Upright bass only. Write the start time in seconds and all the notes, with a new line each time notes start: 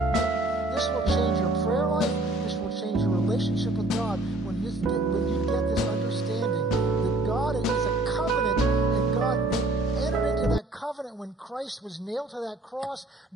0.13 D#2
1.07 E2
2.62 muted upright bass stroke
2.95 A1
4.83 D2
5.77 A2
6.71 A1
8.57 B1
9.50 B1
10.44 A#1